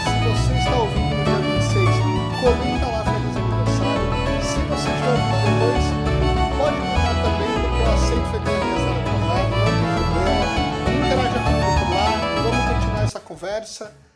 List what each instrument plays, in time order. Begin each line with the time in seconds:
Already playing: steel-string acoustic guitar E2
0.05 upright bass A1, steel-string acoustic guitar E3 G#3 B3 E4, mandolin B3 E4 B4 G#5, five-string banjo B3 E4, fiddle F#5
0.22 fiddle D#5
0.36 upright bass B1, steel-string acoustic guitar B2, fiddle E5
0.52 fiddle F#5
0.65 upright bass C#2, steel-string acoustic guitar C#3, mandolin B3 E4 B4 G#5, five-string banjo B3 E4, fiddle D5
0.82 fiddle B4
0.95 upright bass D2, steel-string acoustic guitar D3, fiddle F#5
1.12 fiddle D5
1.25 steel-string acoustic guitar D3 A3 D4 F#4, mandolin A3 F#4 D5 A5, five-string banjo A3 D4 F#4, fiddle E5
1.41 steel-string acoustic guitar D4 F#4, fiddle D5
1.55 upright bass A1, steel-string acoustic guitar A2
1.71 fiddle D6
1.85 steel-string acoustic guitar D3 A3 D4 F#4, mandolin A3 F#4 D5 A5, five-string banjo A3 D4 F#4, fiddle C#6
2.01 steel-string acoustic guitar D4 F#4, fiddle A#5
2.15 steel-string acoustic guitar E2, upright bass E2, fiddle B5
2.31 fiddle A5
2.45 upright bass D2, steel-string acoustic guitar E3 G#3 B3 E4, mandolin B3 E4 B4 G#5, five-string banjo B3 E4, fiddle G#5
2.61 steel-string acoustic guitar B3 E4, fiddle F#5
2.75 upright bass C#2, steel-string acoustic guitar B2, fiddle G#5
3.06 upright bass B1, steel-string acoustic guitar E3 G#3 B3 E4, mandolin B3 E4 B4 G#5, five-string banjo B3 E4
3.21 steel-string acoustic guitar B3 E4
3.36 upright bass A1, steel-string acoustic guitar A2, five-string banjo A3
3.52 five-string banjo E4
3.66 steel-string acoustic guitar E3 A3 C#4 E4, mandolin A3 E4 C#5 A5, five-string banjo C#4
3.82 five-string banjo A3, steel-string acoustic guitar C#4 E4, resonator guitar played with a steel bar D4, fiddle B4
3.96 upright bass E1, steel-string acoustic guitar B2, five-string banjo C#4, resonator guitar played with a steel bar C#4, fiddle A4
4.11 resonator guitar played with a steel bar D4, five-string banjo A4, fiddle B4
4.26 steel-string acoustic guitar C#3, mandolin A3 E4 C#5 A5, five-string banjo A3, resonator guitar played with a steel bar E4, fiddle C#5
4.41 five-string banjo E4, resonator guitar played with a steel bar F#4, fiddle D5
4.56 upright bass D2, steel-string acoustic guitar D3, five-string banjo D4, resonator guitar played with a steel bar F#4, fiddle C#5
4.71 five-string banjo F#4, resonator guitar played with a steel bar G#4, fiddle E5
4.85 steel-string acoustic guitar D3 A3 D4 F#4, mandolin A3 F#4 D5 A5, five-string banjo A4, resonator guitar played with a steel bar D5, fiddle G#5
5.01 five-string banjo A3, resonator guitar played with a steel bar G#4, fiddle F5
5.16 upright bass A1, steel-string acoustic guitar A2, five-string banjo F#4, resonator guitar played with a steel bar A4, fiddle F#5
5.31 five-string banjo F#3, resonator guitar played with a steel bar C#5, fiddle A5
5.45 steel-string acoustic guitar D3 A3 D4 F#4, mandolin A3 F#4 D5 A5, five-string banjo F#4, resonator guitar played with a steel bar D5, fiddle G#5
5.61 five-string banjo D4, steel-string acoustic guitar D4 F#4, resonator guitar played with a steel bar C#5, fiddle A5
5.75 upright bass D2, steel-string acoustic guitar D3, five-string banjo D4, resonator guitar played with a steel bar A4, fiddle F#5
5.91 five-string banjo F#4, fiddle A4, muted resonator guitar played with a steel bar stroke
6.05 upright bass B1, steel-string acoustic guitar D3 A3 D4 F#4, mandolin A3 F#4 D5 A5, resonator guitar played with a steel bar F#4, five-string banjo A4, fiddle D5
6.21 five-string banjo A3, steel-string acoustic guitar D4 F#4, resonator guitar played with a steel bar A4, fiddle F#5
6.35 upright bass C#2, steel-string acoustic guitar G#2, five-string banjo F#4, resonator guitar played with a steel bar A4, fiddle F#5
6.51 five-string banjo F#3, resonator guitar played with a steel bar C#4, fiddle A4
6.65 upright bass D2, steel-string acoustic guitar F#2, mandolin A3 F#4 D5 A5, resonator guitar played with a steel bar F#4, five-string banjo F#4, fiddle D5
6.81 five-string banjo D4, resonator guitar played with a steel bar A4, fiddle F#5
6.95 upright bass E2, steel-string acoustic guitar E2, five-string banjo B3, resonator guitar played with a steel bar B4, fiddle G#5
7.06 resonator guitar played with a steel bar G#4, fiddle E5
7.12 five-string banjo E4
7.16 resonator guitar played with a steel bar D4, fiddle B4
7.25 steel-string acoustic guitar E3 G#3 B3 E4, mandolin B3 E4 B4 G#5, resonator guitar played with a steel bar B3, five-string banjo E4, fiddle G#4
7.41 steel-string acoustic guitar B3 E4, resonator guitar played with a steel bar C#4, five-string banjo E4, fiddle A4
7.56 upright bass B1, steel-string acoustic guitar B2, resonator guitar played with a steel bar B3, five-string banjo E4, fiddle G#4
7.72 five-string banjo B3, resonator guitar played with a steel bar D4, fiddle B4
7.85 steel-string acoustic guitar E3 G#3 B3 E4, mandolin B3 E4 B4 G#5, five-string banjo E4, resonator guitar played with a steel bar E4, fiddle C#5
8.01 resonator guitar played with a steel bar B3, steel-string acoustic guitar B3 E4, five-string banjo E4, fiddle G#4
8.16 upright bass E2, steel-string acoustic guitar E2, five-string banjo E4
8.45 steel-string acoustic guitar E3 G#3 B3 E4, mandolin B3 E4 B4 G#5, five-string banjo E4, resonator guitar played with a steel bar E4, fiddle C#5
8.61 five-string banjo B3, steel-string acoustic guitar B3 E4, resonator guitar played with a steel bar C#4, fiddle A#4
8.75 upright bass B1, steel-string acoustic guitar F#2, resonator guitar played with a steel bar E4, five-string banjo E4, fiddle B4
8.91 five-string banjo E3, fiddle E4, muted resonator guitar played with a steel bar stroke
9.05 steel-string acoustic guitar G#2, mandolin B3 E4 B4 G#5, resonator guitar played with a steel bar B3, five-string banjo E4, fiddle G#4
9.21 resonator guitar played with a steel bar D4, five-string banjo E4, fiddle B4
9.35 upright bass A1, steel-string acoustic guitar A2, five-string banjo C#4, resonator guitar played with a steel bar E4, fiddle C#5
9.52 five-string banjo E4, resonator guitar played with a steel bar F#4, fiddle D5
9.66 steel-string acoustic guitar E3 A3 C#4 E4, mandolin A3 E4 C#5 A5, resonator guitar played with a steel bar A4, five-string banjo A4, fiddle E5
9.82 five-string banjo A3, resonator guitar played with a steel bar G#4, fiddle F5
9.96 upright bass E1, steel-string acoustic guitar E2, five-string banjo E4, resonator guitar played with a steel bar A4, fiddle E5
10.11 five-string banjo E3, resonator guitar played with a steel bar G#4, fiddle F5
10.25 steel-string acoustic guitar E3 A3 C#4 E4, mandolin A3 E4 C#5 A5, five-string banjo E4, resonator guitar played with a steel bar A4, fiddle F#5
10.42 five-string banjo C#4, resonator guitar played with a steel bar B4, fiddle G#5
10.56 upright bass D2, steel-string acoustic guitar D3, five-string banjo A3, resonator guitar played with a steel bar A4, fiddle F#5
10.72 resonator guitar played with a steel bar C#4, five-string banjo F#4, fiddle A4
10.86 upright bass B1, steel-string acoustic guitar D3 A3 D4 F#4, mandolin A3 F#4 D5 A5, five-string banjo D4, resonator guitar played with a steel bar F#4, fiddle D5
11.01 steel-string acoustic guitar D4 F#4, five-string banjo A4, resonator guitar played with a steel bar A4, fiddle F#5
11.16 upright bass C#2, steel-string acoustic guitar A2, five-string banjo F#4, fiddle F#5
11.32 five-string banjo A3, resonator guitar played with a steel bar B4, fiddle G#5
11.45 upright bass D2, steel-string acoustic guitar D3 A3 D4 F#4, mandolin A3 F#4 D5 A5, five-string banjo A4, resonator guitar played with a steel bar D5, fiddle A5
11.61 five-string banjo F#4, resonator guitar played with a steel bar C#5, fiddle A#5
11.75 upright bass E2, steel-string acoustic guitar E2, five-string banjo B3, resonator guitar played with a steel bar B4, fiddle G#5
11.92 five-string banjo E4, resonator guitar played with a steel bar A4, fiddle F#5
12.06 steel-string acoustic guitar E3 G#3 B3 E4, mandolin B3 E4 B4 G#5, five-string banjo E4, resonator guitar played with a steel bar G#4, fiddle E5
12.22 five-string banjo E4, resonator guitar played with a steel bar F#4, fiddle D5
12.36 upright bass B1, steel-string acoustic guitar F#2, five-string banjo E4, resonator guitar played with a steel bar G#4, fiddle E5
12.52 five-string banjo B3, resonator guitar played with a steel bar B4, fiddle G#5
12.66 steel-string acoustic guitar G#2, mandolin B3 E4 B4 G#5, five-string banjo E4
12.82 five-string banjo E4
12.96 upright bass A1, steel-string acoustic guitar A2